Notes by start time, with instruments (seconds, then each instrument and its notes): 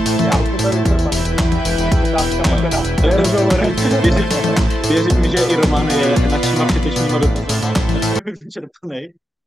Already playing: analog synth pad A3 E4 C5 A5
0.06 analog synth bass A2, open hi-hat, tambourine
0.19 analog synth bass A2, closed hi-hat, high tom, tambourine
0.32 analog synth bass A1, kick, snare, clap, closed hi-hat, tambourine
0.46 closed hi-hat
0.59 analog synth bass A2, open hi-hat, tambourine
0.72 analog synth bass A2, closed hi-hat, tambourine
0.85 analog synth bass E2, analog synth pad E3 B4 G5, kick, closed hi-hat, tambourine
0.99 closed hi-hat, tambourine
1.12 analog synth bass E1, open hi-hat, tambourine
1.25 analog synth bass E1, closed hi-hat, tambourine
1.38 analog synth bass E2, kick, snare, clap, closed hi-hat, tambourine
1.52 closed hi-hat, high tom, tambourine
1.65 analog synth bass E1, open hi-hat, tambourine
1.78 analog synth bass E1, closed hi-hat, tambourine
1.92 analog synth bass E2, kick, closed hi-hat, tambourine
2.05 closed hi-hat, tambourine
2.18 analog synth bass E1, open hi-hat, tambourine
2.31 analog synth bass E1, closed hi-hat, tambourine
2.45 analog synth bass E2, kick, snare, clap, closed hi-hat, tambourine
2.58 closed hi-hat, high tom
2.71 analog synth bass E1, open hi-hat, tambourine
2.84 analog synth bass E1, closed hi-hat, tambourine
2.97 analog synth bass A1, analog synth pad A3 C5 A5, kick, closed hi-hat, tambourine
3.11 closed hi-hat, tambourine
3.24 analog synth bass A2, open hi-hat, tambourine
3.38 analog synth bass A2, closed hi-hat, tambourine
3.51 analog synth bass A1, kick, snare, clap, closed hi-hat, tambourine
3.64 closed hi-hat, high tom, tambourine
3.77 analog synth bass A2, open hi-hat, tambourine
3.91 analog synth bass A2, closed hi-hat, tambourine
4.04 analog synth bass A1, kick, closed hi-hat, tambourine
4.17 closed hi-hat, high tom, tambourine
4.31 analog synth bass A2, snare, open hi-hat, tambourine
4.44 analog synth bass A2, closed hi-hat, high tom, tambourine
4.57 analog synth bass A1, kick, snare, clap, closed hi-hat, tambourine
4.70 closed hi-hat, tambourine
4.84 analog synth bass A2, open hi-hat, tambourine
4.97 analog synth bass A2, closed hi-hat, tambourine
5.10 analog synth bass B1, analog synth pad B3 F4 D5 B5, kick, closed hi-hat, tambourine
5.23 closed hi-hat, tambourine
5.37 analog synth bass B2, open hi-hat, tambourine
5.50 analog synth bass B2, closed hi-hat, tambourine
5.63 analog synth bass B1, kick, snare, clap, closed hi-hat, tambourine
5.77 closed hi-hat, high tom, tambourine
5.90 analog synth bass B2, open hi-hat, tambourine
6.03 analog synth bass B2, closed hi-hat, tambourine
6.16 analog synth bass B1, kick, closed hi-hat, tambourine
6.30 closed hi-hat, tambourine
6.43 analog synth bass B2, open hi-hat, tambourine
6.56 analog synth bass B2, closed hi-hat, tambourine
6.69 analog synth bass B1, kick, snare, clap, closed hi-hat, tambourine
6.83 closed hi-hat, high tom
6.96 analog synth bass B2, open hi-hat, tambourine
7.09 analog synth bass B2, closed hi-hat, tambourine
7.23 analog synth bass A1, analog synth pad A3 E4 C5 A5, kick, closed hi-hat, tambourine
7.36 closed hi-hat, tambourine
7.49 analog synth bass A2, open hi-hat, tambourine
7.62 analog synth bass A2, closed hi-hat, tambourine
7.76 analog synth bass A1, kick, snare, clap, closed hi-hat, tambourine
7.89 closed hi-hat, high tom, tambourine
8.02 analog synth bass A2, open hi-hat, tambourine
8.16 analog synth bass A2, closed hi-hat, tambourine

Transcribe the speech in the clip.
Já už jsem úplně vyčerpaný. Otázkama jo. teda, ne rozhovorem. věřím, věřím, že i Roman je našima všetečníma dotazama vyčerpaný.